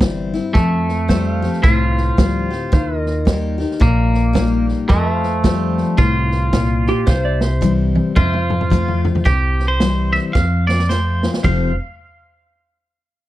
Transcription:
Already playing: G1 G2 C5 E5
0.00 E3 G3 C4 E4, kick, snare, hi-hat pedal
0.34 C4 E4, snare
0.54 F2 A3, kick, snare
0.89 snare
1.08 F3 G3 C4 G4 C5 E5, kick, snare, hi-hat pedal
1.30 F5
1.42 C4 G4, snare
1.53 snare
1.63 C2 A2 F4, kick, snare
1.97 snare
2.17 D2 F3 G3 C4 G4, kick, snare, hi-hat pedal
2.50 C4 G4, snare
2.72 D#2 D#3 C5 F5, kick, snare
2.98 A#4 D#5
3.06 snare
3.25 G3 A#3 D#4 G4, kick, snare, hi-hat pedal
3.58 D#4 G4, snare
3.71 snare
3.80 A#1 A#2 A#3, kick, snare
4.14 snare
4.33 G3 A#3 D#4 G4, kick, snare, hi-hat pedal
4.69 snare
4.89 F2 A3 A#4 D#5, kick, snare
5.14 C5 F5
5.23 snare
5.44 F3 G3 C4 G4, kick, snare, hi-hat pedal
5.77 snare
5.98 C2 A2 F4, kick, snare
6.31 snare
6.53 A#2, kick, snare, hi-hat pedal
6.86 G4, snare
7.07 C2 C3 C5 F5, kick, snare
7.25 D5 E5
7.41 C5, snare
7.61 E3 G3 C4 E4, kick, hi-hat pedal, high tom
7.95 high tom
8.16 F2 F4 C5 E5, kick, mid tom
8.33 mid tom
8.38 F5
8.50 mid tom
8.61 mid tom
8.70 F3 A3 C4 F4, kick, hi-hat pedal, mid tom
8.88 floor tom
9.05 floor tom
9.15 floor tom
9.25 C2 C3 G4, kick, snare
9.60 snare
9.68 C5
9.80 E3 G3 C4 E4, snare, hi-hat pedal
10.13 E5, snare
10.33 F2 F5, kick, snare
10.67 D5, snare
10.79 snare
10.89 F3 A3 C4 F4 C5, snare, hi-hat pedal
11.23 C4 F4, snare
11.34 snare
11.44 F1 F2 C3 F3 A3 C4 F4 C5 F5, kick, floor tom, splash

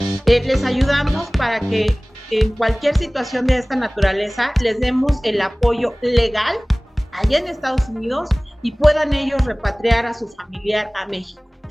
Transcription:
0.00 G2, open hi-hat
0.15 muted picked electric bass stroke, closed hi-hat
0.27 G1, kick, snare, closed hi-hat
0.42 closed hi-hat
0.54 G2, kick, cross-stick, open hi-hat
0.68 closed hi-hat
0.81 G1, kick, closed hi-hat
1.07 G2, kick, cross-stick, open hi-hat
1.22 muted picked electric bass stroke, closed hi-hat
1.34 G1, kick, snare, closed hi-hat
1.49 closed hi-hat
1.61 G2, open hi-hat
1.76 closed hi-hat
1.88 kick, closed hi-hat
2.03 closed hi-hat
2.15 open hi-hat
2.29 closed hi-hat
2.41 kick, closed hi-hat
2.57 closed hi-hat
2.68 kick, open hi-hat
2.82 closed hi-hat
2.95 kick, closed hi-hat
3.22 open hi-hat
3.36 closed hi-hat
3.48 kick, closed hi-hat
3.62 closed hi-hat
3.75 open hi-hat
3.90 closed hi-hat
4.02 kick, closed hi-hat
4.17 closed hi-hat
4.29 open hi-hat
4.43 closed hi-hat
4.56 kick, closed hi-hat
4.71 closed hi-hat
4.82 kick, open hi-hat
4.98 closed hi-hat
5.09 kick, closed hi-hat
5.37 open hi-hat
5.50 closed hi-hat
5.63 kick, closed hi-hat
5.77 closed hi-hat
5.89 open hi-hat
6.04 closed hi-hat
6.17 kick, closed hi-hat
6.31 closed hi-hat
6.44 open hi-hat
6.59 closed hi-hat
6.70 kick, closed hi-hat
6.85 closed hi-hat
6.97 kick, open hi-hat
7.12 closed hi-hat
7.24 kick, closed hi-hat
7.50 open hi-hat
7.66 closed hi-hat
7.78 kick, closed hi-hat
7.92 closed hi-hat
8.04 open hi-hat
8.20 closed hi-hat
8.31 kick, closed hi-hat
8.46 closed hi-hat
8.58 open hi-hat
8.72 closed hi-hat
8.84 kick, closed hi-hat
8.99 closed hi-hat
9.11 kick, open hi-hat
9.26 closed hi-hat
9.39 kick, closed hi-hat
9.53 closed hi-hat
9.65 kick, open hi-hat
9.79 closed hi-hat
9.91 kick, closed hi-hat
10.07 closed hi-hat
10.18 open hi-hat
10.33 closed hi-hat

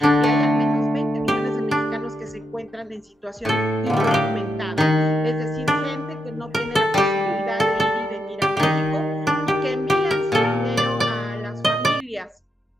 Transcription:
0.00 D3 D4
0.23 A3
1.28 G4
1.71 D4
3.45 A2 A4
3.86 A#2 D3
3.93 D#3 G3
4.00 A3
4.04 A#3 D4
4.11 D#4 G4
4.78 D#3 D#4
5.68 D4
6.54 A#4
6.75 A4
6.94 G3 G4
7.37 D#4
7.60 A4
7.80 A4
8.42 G4
8.57 D#3 G4
8.63 D#4
9.27 D4
9.48 G4
9.90 G4
10.11 A#4
10.32 A#2 A#4
10.77 D5
11.00 D5
11.65 D#5
11.85 D5

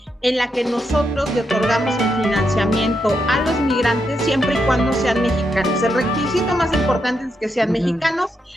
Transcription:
0.53 snare
0.65 snare
0.77 snare
0.89 D2 D3 A3 D4 E4 A4, ride
1.26 D3 A3 D4 E4 A4, snare, hi-hat pedal, ride
1.50 F#3 F#4 D5, ride
1.62 A1 D3 A3 D4 E4 A4 E5, ride
1.87 B3 B4 G5
1.99 D3 A3 D4 E4 A4 F#5, snare, hi-hat pedal, ride
2.23 G3 G4 E5, ride
2.35 G1 D3 F#3 B3 D4 F#4 G4 D5, ride
2.72 D3 F#3 B3 D4 G4 E5, snare, hi-hat pedal, ride
3.09 D2 D3 F#3 B3 D4 G4 D5, ride
3.32 F#3 G3 B3 D4 F#4 B4
3.45 D3 F#3 B3 D4 G4 A4, snare, hi-hat pedal, ride
3.70 B4, ride
3.82 A1 E3 G3 C#4 E4 A4, ride
4.07 A4
4.19 E3 G3 C#4 E4 A4, snare, hi-hat pedal, ride
4.42 F#3 F#4 D5, ride
4.54 B1 E3 G3 C#4 E4 G4 A4 E5, ride
4.79 G3 G4 E5
4.92 C#2 E3 G3 C#4 E4 A4, snare, hi-hat pedal, ride
5.15 F#3 F#4 D5, ride
5.28 D2 D3 F#3 A3 C#4 F#4, ride
5.52 ride
5.64 D3 F#3 A3 C#4 D4 F#4 D5, snare, hi-hat pedal, ride
5.89 A4, snare
6.00 A1 D3 F#3 A3 C#4 F#4 D5
6.13 snare
6.25 A4, snare
6.37 D3 F#3 A3 C#4 F#4 A4, floor tom, hi-hat pedal
6.49 floor tom
6.61 floor tom
6.73 D2 D3 F#3 A3 C#4 D4 F#4 A4 D5, kick, snare, crash

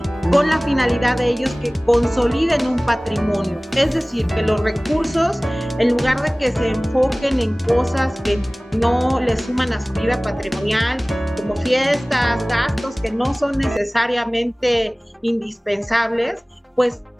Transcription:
Already playing: G3 E4 F#4 D5 E5
0.04 B4 G5, kick, closed hi-hat
0.23 D2 C#5 A5, kick, closed hi-hat
0.33 D5 B5, snare, closed hi-hat
0.52 E2 E5 C#6, snare, closed hi-hat
0.61 C#2 C#5 A5, closed hi-hat
0.80 C2 B4 G5, closed hi-hat
0.89 B1 A3 D4 E4 C#5, kick, closed hi-hat
1.08 closed hi-hat
1.17 closed hi-hat
1.37 closed hi-hat
1.46 D2, snare, closed hi-hat
1.65 closed hi-hat
1.75 kick, closed hi-hat
1.93 B1, snare, closed hi-hat
2.03 A1 A3 D4 E4 A4, kick, closed hi-hat
2.22 closed hi-hat
2.31 E5 C#6, kick, closed hi-hat
2.50 B1 D5 B5, closed hi-hat
2.59 snare, closed hi-hat
2.78 B2 C#5 A5, kick, snare, closed hi-hat
2.88 A4 F#5, closed hi-hat
3.06 F2 E5, closed hi-hat
3.16 E2 G3 E4 F#4 D5, kick, closed hi-hat
3.34 closed hi-hat
3.44 closed hi-hat
3.63 closed hi-hat
3.72 B1, snare, closed hi-hat
3.91 closed hi-hat
4.01 closed hi-hat
4.19 D2, kick, closed hi-hat
4.29 E2 G3 E4 F#4 E5, kick, closed hi-hat
4.48 closed hi-hat
4.58 kick, closed hi-hat
4.76 D2, kick, closed hi-hat
4.85 snare, closed hi-hat
5.04 E2, snare, closed hi-hat
5.14 C#2, closed hi-hat
5.33 C2, closed hi-hat
5.42 B1 A3 D4 E4 C#5, kick, closed hi-hat
5.61 closed hi-hat
5.70 closed hi-hat
5.90 closed hi-hat
5.99 D2, snare, closed hi-hat
6.18 closed hi-hat
6.27 kick, closed hi-hat
6.46 B1, closed hi-hat
6.56 A1 A3 D4 E4 B4, kick, closed hi-hat
6.74 closed hi-hat
6.84 kick, closed hi-hat
7.03 B1, closed hi-hat
7.12 snare, closed hi-hat
7.31 B1, snare, closed hi-hat
7.41 F#2, closed hi-hat
7.59 F2, closed hi-hat
7.69 E2 G3 E4 F#4 D5, kick, closed hi-hat
7.87 closed hi-hat
7.97 closed hi-hat
8.16 closed hi-hat
8.25 B1, snare, closed hi-hat
8.44 closed hi-hat
8.54 closed hi-hat
8.72 D2, kick, closed hi-hat
8.82 E2 G3 E4 F#4 B4, kick, closed hi-hat
9.01 closed hi-hat
9.10 kick, closed hi-hat
9.29 D2, kick, closed hi-hat
9.39 snare, closed hi-hat
9.57 E2, snare, closed hi-hat
9.67 C#2, closed hi-hat
9.86 C2, closed hi-hat
9.95 B1 A3 D4 E4 C#5, kick, closed hi-hat
10.14 closed hi-hat
10.24 closed hi-hat
10.43 closed hi-hat
10.52 D2, snare, closed hi-hat
10.71 closed hi-hat
10.80 kick, closed hi-hat
10.99 B1, snare, closed hi-hat
11.09 D2 F#3 D4 E4 C#5, kick, snare, closed hi-hat
11.27 closed hi-hat
11.37 closed hi-hat
11.56 E2, closed hi-hat
11.66 snare, closed hi-hat
11.84 E2, closed hi-hat
11.94 B1, snare, closed hi-hat
12.12 A#1, snare, closed hi-hat
12.22 A1 A3 E4 G4 C#5, kick, closed hi-hat
12.40 closed hi-hat
12.50 closed hi-hat
12.69 C#2, kick, closed hi-hat
12.78 snare, closed hi-hat
12.97 A1, closed hi-hat
13.06 closed hi-hat
13.25 G1, kick, snare, closed hi-hat
13.35 closed hi-hat
13.53 A1, closed hi-hat
13.63 A3 E4 G4 D#5, kick, closed hi-hat
13.71 E5

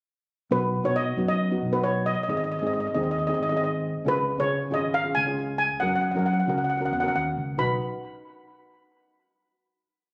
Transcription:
0.51 B1 B3 D#4 F#4 B4
0.83 B2 B3 D#4 F#4 C#5
0.96 D#5
1.17 F#2 B3 D#4 F#4
1.28 D#5
1.50 B3 D#4 F#4
1.61 B1
1.72 B3 D#4 F#4 B4
1.83 C#5
2.06 D#5
2.15 D#5
2.23 D#5
2.28 G#1 C4 D#4 G#4 D#5
2.37 D#5
2.44 D#5
2.52 D#5
2.59 G#2 C4 D#4 G#4 D#5
2.67 D#5
2.73 D#5
2.80 D#5
2.87 D#5
2.95 D#2 C4 D#4 G#4 D#5
3.03 D#5
3.11 D#5
3.19 D#5
3.27 C4 D#4 G#4 D#5
3.34 D#5
3.40 G#1 D#5
3.49 C4 D#4 G#4 D#5
3.57 D#5
3.64 D#5
4.05 C#2 C#4 F4 G#4 B4
4.38 C#3 C#4 F4 G#4 C#5
4.71 G#1 C#4 F4 G#4 D#5
4.94 F5
5.04 C#4 F4 G#4
5.15 C#2 G#5
5.26 C#4 F4 G#4
5.58 G#5
5.80 F#2 C#4 F#4 A#4 F#5
5.88 F#5
5.96 F#5
6.01 F#5
6.11 C#4 F#4 F#5
6.16 F#3 A#4 F#5
6.26 F#5
6.33 F#5
6.40 F#5
6.47 C#2 C#4 F#4 A#4 F#5
6.58 F#5
6.64 F#5
6.70 F#5
6.78 C#4 F#4 F#5
6.82 A#4 F#5
6.91 E2 F#5
7.00 C#4 F#4 A#4 F#5
7.08 F#5
7.14 D#2 F#5
7.36 C#2
7.58 B1 D#4 F#4 B4 B5

